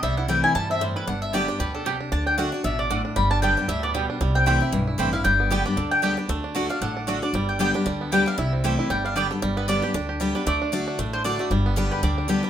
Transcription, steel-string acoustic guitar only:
0.03 C3
0.28 E3 A3 C4 E4
0.55 B2
0.81 A2
1.07 G2
1.33 D3 G3 B3 G4
1.48 B3 G4
1.60 B2
1.86 C3
2.12 D3
2.38 D3 A3 D4 F#4
2.52 D4 F#4
2.64 B2
2.91 A2
3.16 G2
3.42 D3 G3 B3 G4
3.57 B3 G4
3.69 A2
3.95 B2
4.21 C3
4.46 E3 A3 C4 E4
4.60 C4 E4
4.72 G2
4.98 E3 A3 C4 E4
5.13 C4 E4
5.25 G2
5.50 D3 G3 B3 G4
5.65 B3 G4
5.77 D3
6.02 D3 G3 B3 G4
6.17 B3 G4
6.29 D3
6.55 D3 A3 D4 F#4
6.69 D4 F#4
6.82 A2
7.07 D3 A3 D4 F#4
7.22 D4 F#4
7.34 G2
7.59 D3 G3 B3 G4
7.74 B3 G4
7.86 D3
8.12 D3 G3 B3 G4
8.26 B3 G4
8.38 C3
8.64 E3 A3 C4 E4
8.90 G2
9.16 D3 G3 B3 G4
9.31 B3 G4
9.42 G2
9.68 D3 G3 B3 G4
9.82 B3 G4
9.94 D3
10.20 D3 G3 B3 G4
10.35 B3 G4
10.47 D3
10.72 D3 A3 D4 F#4
10.99 A2
11.24 D3 A3 D4 F#4
11.39 D4 F#4
11.51 G2
11.76 D3 G3 B3 G4
12.03 D3
12.28 D3 G3 B3 G4
12.43 B3 G4

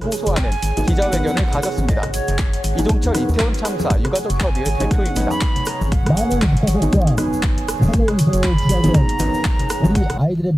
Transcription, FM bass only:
0.27 F#1
0.62 G#1
0.77 G#1
1.13 G#1
1.78 G#1
2.28 F#1
2.64 G#1
2.79 G#1
3.04 D#2
3.29 D#2
3.90 G#1
4.30 F#1
4.66 G#1
4.80 G#1
5.16 G#1
5.81 G#1
6.32 F#1
6.67 G#1
6.82 G#1
7.83 D#1
7.94 G#1
8.33 F#1
8.69 G#1
8.84 G#1
9.20 G#1
9.84 G#1

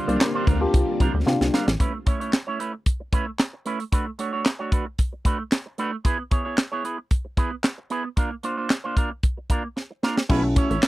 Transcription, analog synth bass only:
0.08 C2
0.47 D2
0.74 C2
1.00 C2
1.14 D2
1.27 C3
1.41 C2
1.67 A1
10.30 B1
10.70 A1

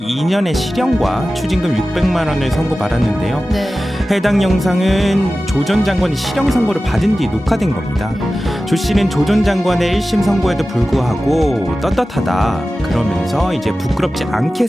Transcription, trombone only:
0.55 F#4
0.70 F4
0.94 D#4
1.05 D#4
1.18 F4
1.43 D#4
1.54 D#4
2.54 B3
2.78 B3
3.03 D#4
3.29 B3
8.46 G#4
8.60 F#4
8.85 F4
8.96 F4
9.11 F#4
9.35 F4
9.46 F4
10.45 C#4
10.70 C#4
10.95 F4
11.19 C#4
12.42 F#4
12.56 F4
12.81 D#4
12.92 D#4
13.06 F4
13.41 D#4
13.67 C#4
14.16 F#4

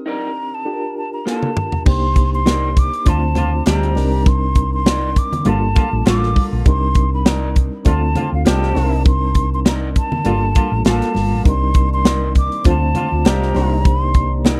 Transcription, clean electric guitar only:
0.06 D#4 A#4 D5
1.26 A#3 F4 A4
2.46 D#4 A#4 D5
3.66 F4 C5 D5
4.86 D#4 A#4 D5
6.06 A#3 F4 A4
7.25 D#4 A#4 D5
8.45 F4 C5 D5
9.65 D#4 A#4 D5
10.85 A#3 F4 A4
12.05 D#4 A#4 D5
13.25 F4 C5 D5
14.45 D#4 A#4 D5

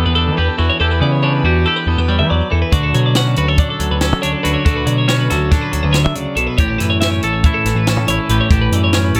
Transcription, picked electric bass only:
0.06 E2
0.28 E3
0.39 E2
0.59 E2
0.80 E2
1.01 C#3
1.44 E2
1.87 E2
1.98 E2
2.20 E3
2.31 E2
2.53 E2
2.73 D2
2.95 B2
3.37 D2
3.80 D2
3.91 D2
4.13 D3
4.24 D2
4.45 D2
4.66 D2
4.88 B2
5.31 D2
5.73 D2
5.84 D2
6.06 D3
6.15 D2
6.36 B1
6.58 A1
6.81 F#2
7.24 A1
7.65 A1
7.75 A1
7.97 A2
8.08 A1
8.29 A1
8.51 A1
8.72 F#2
9.14 A1

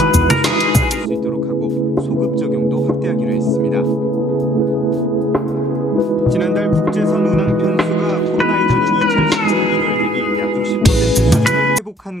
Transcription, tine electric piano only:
Already playing: G#3 D#4 E4 F#4 B4
1.03 A3 C#4 E4
1.08 G#4 B4
2.10 A3 C#4 E4
2.15 G#4 B4
3.47 A3 C#4 E4
3.52 G#4 B4
4.55 A3 C#4 E4
4.60 G#4 B4
5.92 G#3 D#4 E4
5.97 F#4 B4
7.00 G#3 D#4 E4
7.05 F#4 B4
8.36 G#3 D#4 E4
8.41 B3 F#4
9.45 G#3 D#4 E4
9.50 F#4 B4
10.81 A3 C#4 E4
10.86 G#4 B4

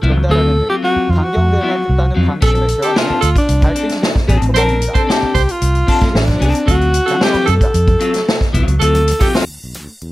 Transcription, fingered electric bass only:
0.03 C2
0.17 C#2
0.30 D2
0.96 muted fingered electric bass stroke
1.09 F2
1.37 F2
1.89 C2
2.17 F2
2.43 A#1
3.10 muted fingered electric bass stroke
3.23 D2
3.49 C2
4.29 A1
4.42 A1
4.56 A#1
5.23 muted fingered electric bass stroke
5.35 C2
5.62 C2
6.15 A1
6.41 C2
6.68 D2
7.34 muted fingered electric bass stroke
7.48 F#2
7.74 F2
8.54 C2
8.67 C#2
8.81 D2

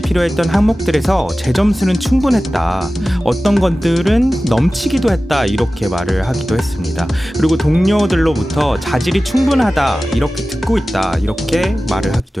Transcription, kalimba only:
0.04 D4
0.29 G4
0.44 C4
0.69 A3
0.79 F4
1.19 D5
1.30 C5
1.45 C4
1.55 A3
1.80 D4
1.95 C4
2.05 D4
2.31 G4
2.45 C4
2.70 A3
2.81 F4
3.21 D5
3.32 F4
3.46 C4
3.57 D4
3.82 G4
3.96 C4
4.22 A3
4.32 F4
4.72 D5
4.83 F4
4.97 C4
5.08 D4
5.33 G4
5.48 C4
5.73 A3
5.83 F4
6.23 D5
6.34 F4
6.48 C4
6.59 D4
6.84 G4
6.99 C4
7.24 A3
7.35 F4
7.75 D5
7.85 F4
8.00 C4
8.10 D4
8.36 G4
8.50 C4
8.75 A3
8.86 F4
9.26 D5
9.37 D5
9.51 A4
9.62 D4
9.76 C5
9.87 D5
10.01 F4
10.12 D4
10.37 G4
10.52 C4
10.77 A3
10.88 E4
11.28 D5
11.38 E4
11.53 C4
11.89 G4
12.03 C4

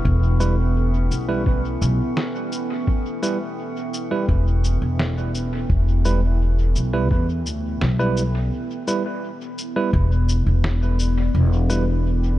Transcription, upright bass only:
0.05 E1
1.11 B1
1.82 B1
4.29 E1
4.82 E1
5.70 E1
6.76 B1
7.11 E2
7.46 D2
7.81 B1
9.93 E1
10.46 E1
11.34 E1

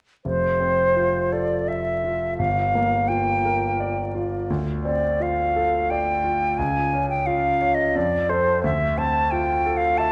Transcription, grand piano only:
0.25 F1
0.60 C4
0.96 F4
1.32 A4
1.69 E5
2.04 F4
2.39 G1
2.75 A#3
3.10 F4
3.45 A#4
3.80 D5
4.15 F4
4.50 D2
4.85 C4
5.20 F4
5.56 A4
5.91 D5
6.24 F4
6.59 C#2
6.93 C#4
7.27 F4
7.61 C#5
7.95 F2
8.29 A4 C5
8.64 D2
8.98 C4
9.32 F4
9.66 A4
10.00 E5

